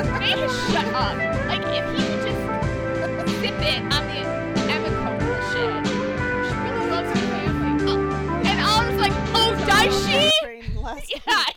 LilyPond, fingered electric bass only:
\new Staff \with { instrumentName = "Fingered electric bass" } { \clef bass \time 4/4 \key a \minor \tempo 4 = 93 a,,8 a,,8 a,,8 a,,8 a,,8 a,,8 a,,4 | a,,8 a,,8 a,,8 a,,8 a,,4 a,,8 a,,8 | g,,8 g,,8 g,,8 g,,8 g,,8 g,,8 g,,8 d,8 | d,8 d,8 d,8 d,8 d,4 d,8 a,,8 | }